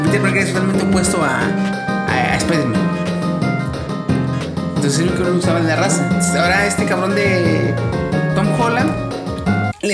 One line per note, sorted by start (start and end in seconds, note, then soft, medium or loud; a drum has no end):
0.06 0.35 C3 loud
0.06 0.71 C3 medium
0.06 0.52 G3 medium
0.06 0.52 A#3 medium
0.06 0.22 D#4 medium
0.06 0.52 D#4 medium
0.06 0.22 A#4 medium
0.06 0.22 C5 medium
0.06 0.41 D#5 medium
0.06 0.23 D#5 medium
0.06 pandeiro medium
0.24 0.38 A#4 soft
0.24 0.38 C5 soft
0.24 0.38 D#5 medium
0.24 pandeiro soft
0.39 0.68 C3 medium
0.39 muted cavaquinho stroke soft
0.39 pandeiro medium
0.54 1.01 G3 medium
0.54 1.01 A#3 medium
0.54 1.01 D#4 medium
0.54 0.89 A#4 medium
0.54 0.88 C5 medium
0.54 0.88 D#5 medium
0.54 pandeiro medium
0.74 1.38 G2 medium
0.74 1.31 G3 medium
0.74 1.42 F5 medium
0.74 pandeiro medium
0.91 1.05 A#4 soft
0.91 1.05 C5 soft
0.91 1.06 D#5 soft
0.91 pandeiro soft
1.05 1.27 G3 medium
1.05 1.27 A#3 medium
1.05 1.22 D#4 soft
1.05 1.27 D#4 medium
1.05 1.21 A#4 medium
1.05 1.20 C5 medium
1.05 1.20 D#5 medium
1.05 pandeiro medium
1.21 1.39 A#4 medium
1.21 1.38 C5 medium
1.21 1.38 D#5 medium
1.21 pandeiro medium
1.40 2.05 C3 medium
1.40 1.70 G3 loud
1.40 1.73 G3 medium
1.40 1.73 A#3 medium
1.40 1.56 D#4 medium
1.40 1.73 D#4 medium
1.40 1.56 A#4 medium
1.40 1.57 C5 medium
1.40 1.56 D#5 medium
1.40 2.39 G5 loud
1.40 pandeiro medium
1.57 1.72 A#4 soft
1.57 1.71 C5 soft
1.57 1.71 D#5 soft
1.57 pandeiro soft
1.72 muted cavaquinho stroke soft
1.72 pandeiro medium
1.87 2.35 G3 medium
1.87 2.35 A#3 medium
1.87 2.35 D#4 medium
1.87 2.22 A#4 medium
1.87 2.22 C5 medium
1.87 2.22 D#5 medium
1.87 pandeiro medium
2.08 2.72 G2 medium
2.08 2.37 E3 medium
2.08 pandeiro medium
2.25 2.38 A#4 soft
2.25 2.38 C5 soft
2.25 2.39 D#5 medium
2.25 pandeiro soft
2.39 2.69 G3 medium
2.39 2.69 A#3 medium
2.39 2.56 D#4 soft
2.39 2.69 D#4 medium
2.39 2.54 A#4 medium
2.39 2.53 C5 medium
2.39 3.37 D#5 medium
2.39 2.52 D#5 medium
2.39 pandeiro medium
2.54 2.72 A#4 medium
2.54 2.72 C5 medium
2.54 2.72 D#5 medium
2.54 pandeiro medium
2.73 3.39 F2 medium
2.73 3.07 D#3 medium
2.73 3.04 F3 loud
2.73 3.07 A3 medium
2.73 3.07 C4 medium
2.73 2.90 F4 medium
2.73 2.90 A4 medium
2.73 2.90 C5 medium
2.73 2.90 D#5 medium
2.73 pandeiro medium
2.91 3.05 A4 soft
2.91 3.06 C5 soft
2.91 3.06 D#5 medium
2.91 pandeiro soft
3.06 3.36 F3 medium
3.06 muted cavaquinho stroke soft
3.06 pandeiro medium
3.22 3.69 D#3 medium
3.22 3.69 A3 medium
3.22 3.69 C4 medium
3.22 3.57 A4 medium
3.22 3.56 C5 medium
3.22 3.56 D#5 medium
3.22 pandeiro medium
3.41 4.06 C3 medium
3.41 3.99 C3 medium
3.41 3.63 F5 medium
3.41 pandeiro medium
3.59 3.73 A4 soft
3.59 3.73 C5 soft
3.59 3.74 D#5 medium
3.59 pandeiro soft
3.73 4.03 D#3 medium
3.73 4.03 A3 medium
3.73 4.04 C4 medium
3.73 3.90 F4 medium
3.73 3.90 A4 medium
3.73 3.89 C5 medium
3.73 3.88 D#5 medium
3.73 pandeiro medium
3.89 4.07 A4 medium
3.89 4.07 C5 medium
3.89 4.06 D#5 medium
3.89 pandeiro medium
4.08 4.73 F2 medium
4.08 4.38 C3 loud
4.08 4.54 D#3 medium
4.08 4.54 A3 medium
4.08 4.54 C4 medium
4.08 4.24 F4 medium
4.08 4.25 A4 medium
4.08 4.25 C5 medium
4.08 4.25 D#5 medium
4.08 pandeiro medium
4.27 4.40 A4 soft
4.27 4.41 C5 soft
4.27 4.41 D#5 soft
4.27 pandeiro soft
4.41 muted cavaquinho stroke soft
4.41 pandeiro medium
4.56 4.86 D#3 medium
4.56 4.87 A3 medium
4.56 4.87 C4 medium
4.56 4.91 A4 medium
4.56 4.91 C5 medium
4.56 4.90 D#5 medium
4.56 pandeiro medium
4.76 5.05 C3 medium
4.76 5.40 C3 medium
4.76 pandeiro medium
4.94 5.22 D#3 medium
4.94 5.22 A3 medium
4.94 5.22 C4 medium
4.94 5.07 A4 soft
4.94 5.08 C5 soft
4.94 5.08 D#5 medium
4.94 pandeiro soft
5.08 5.25 F4 medium
5.08 5.24 A4 medium
5.08 5.23 A#4 medium
5.08 5.23 C5 medium
5.08 5.23 D#5 medium
5.08 pandeiro medium
5.24 5.74 F3 medium
5.24 5.74 G#3 medium
5.24 5.75 C#4 medium
5.24 5.42 A4 medium
5.24 5.32 C5 medium
5.24 5.41 C5 medium
5.24 5.41 D#5 medium
5.24 pandeiro medium
5.43 5.91 A#2 medium
5.43 6.07 A#2 medium
5.43 5.59 G#4 medium
5.43 5.58 C#5 medium
5.43 5.59 C#5 medium
5.43 5.59 F5 medium
5.43 5.59 A#5 medium
5.43 pandeiro medium
5.60 5.75 C#5 soft
5.60 5.75 F5 soft
5.60 5.75 A#5 soft
5.60 pandeiro soft
5.75 6.08 F3 medium
5.75 6.08 G#3 medium
5.75 6.08 C#4 medium
5.75 6.79 F5 loud
5.75 muted cavaquinho stroke soft
5.75 pandeiro medium
5.91 6.07 F3 medium
5.91 6.25 C#5 soft
5.91 6.25 F5 medium
5.91 6.25 A#5 medium
5.91 pandeiro medium
6.10 6.74 F2 medium
6.10 6.39 F3 medium
6.10 pandeiro medium
6.28 6.73 F3 medium
6.28 6.73 G#3 medium
6.28 6.73 C#4 medium
6.28 6.42 C#5 soft
6.28 6.42 F5 soft
6.28 6.43 A#5 soft
6.28 pandeiro soft
6.43 6.59 G#4 soft
6.43 6.59 C#5 soft
6.43 6.58 F5 medium
6.43 6.57 A#5 medium
6.43 pandeiro medium
6.58 6.76 C#5 medium
6.58 6.76 F5 medium
6.58 6.75 A#5 medium
6.58 pandeiro medium
6.78 7.42 A#2 medium
6.78 7.21 A#2 medium
6.78 6.98 F3 medium
6.78 6.98 G#3 medium
6.78 6.98 C#4 medium
6.78 6.93 G#4 medium
6.78 6.93 C#5 medium
6.78 7.10 D#5 medium
6.78 6.94 F5 medium
6.78 6.94 A#5 medium
6.78 pandeiro medium
6.95 7.09 C#5 soft
6.95 7.10 F5 soft
6.95 7.10 A#5 soft
6.95 pandeiro soft
7.10 7.42 F3 medium
7.10 7.42 G#3 medium
7.10 7.43 C#4 medium
7.10 7.79 C#5 medium
7.10 muted cavaquinho stroke soft
7.10 pandeiro medium
7.25 7.41 A#2 medium
7.25 7.60 C#5 medium
7.25 7.60 F5 medium
7.25 7.59 A#5 medium
7.25 pandeiro medium
7.45 7.88 A#2 medium
7.45 pandeiro medium
7.63 7.91 F3 medium
7.63 7.91 G#3 medium
7.63 7.91 C#4 medium
7.63 7.76 C#5 soft
7.63 7.77 F5 soft
7.63 7.77 A#5 soft
7.63 pandeiro soft
7.77 7.93 G#4 medium
7.77 7.92 A#4 medium
7.77 7.93 C#5 medium
7.77 7.92 F5 medium
7.77 7.91 A#5 medium
7.77 pandeiro medium
7.92 8.08 D3 medium
7.92 8.39 A#3 medium
7.92 8.39 C#4 medium
7.92 8.39 F#4 medium
7.92 8.10 C5 medium
7.92 8.10 C#5 medium
7.92 8.10 F5 medium
7.92 8.10 A#5 medium
7.92 pandeiro medium
8.12 8.60 D#3 medium
8.12 8.76 D#3 medium
8.12 8.28 F#4 medium
8.12 8.28 A#4 medium
8.12 8.44 C#5 loud
8.12 8.28 C#5 medium
8.12 8.28 D#5 medium
8.12 pandeiro medium
8.30 8.44 A#4 soft
8.30 8.44 C#5 soft
8.30 8.44 D#5 soft
8.30 pandeiro soft
8.44 8.90 A#3 medium
8.44 8.90 C#4 medium
8.44 8.91 F#4 medium
8.44 9.15 D#5 loud
8.44 muted cavaquinho stroke soft
8.44 pandeiro medium
8.60 8.75 A#2 medium
8.60 8.94 A#4 medium
8.60 8.94 C#5 medium
8.60 8.93 D#5 medium
8.60 pandeiro medium
8.79 9.43 A#2 medium
8.79 9.08 A#2 medium
8.79 pandeiro medium
8.97 9.42 A#3 medium
8.97 9.42 C#4 medium
8.97 9.42 F#4 medium
8.97 9.11 A#4 soft
8.97 9.12 C#5 soft
8.97 9.12 D#5 medium
8.97 pandeiro soft
9.11 9.28 F#4 soft
9.11 9.27 A#4 soft
9.11 9.26 C#5 medium
9.11 9.26 D#5 medium
9.11 pandeiro medium
9.26 9.45 A#4 medium
9.26 9.44 C#5 medium
9.26 9.44 D#5 medium
9.26 pandeiro medium
9.46 9.72 G#2 medium
9.46 9.72 F#3 medium
9.46 9.72 C4 medium
9.46 9.72 D#4 medium
9.46 9.62 F#4 medium
9.46 9.62 G#4 medium
9.46 9.62 C5 medium
9.46 9.72 F5 medium
9.46 9.63 F#5 medium
9.46 pandeiro medium
9.64 9.72 G#4 soft
9.64 9.72 C5 soft
9.64 9.72 F#5 soft
9.64 pandeiro soft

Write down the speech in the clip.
Peter Parker es totalmente opuesto a, a, a Spider-Man. Entonces es el único que no gustaba de la raza. Ahora este cabrón de Tom Holland le